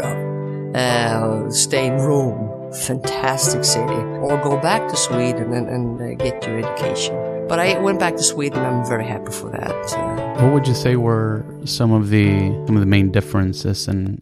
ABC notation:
X:1
M:4/4
L:1/16
Q:1/4=69
K:G
V:1 name="Lute"
[G,B,]4 [B,D]4 [CE]6 [EG] [CE] | [DF] [B,D] [CE]2 [A,D] [CE] [DF] [B,D] [B,E]4- [B,E] [A,C] [G,B,] [B,D] | [A,C]4 [CE]4 [DF]4- [DF] [B,D] [^CE] [A,C] | [B,D]12- [B,D]2 z2 |]
V:2 name="Lute" clef=bass
[G,,D,]4 [G,,D,G,]4 [C,E,G,]8 | [D,A,C]8 [E,G,]8 | [A,,E,]4 [A,,E,A,]4 [A,,G,A,]8 | [D,G,]8 [D,F,A,]8 |]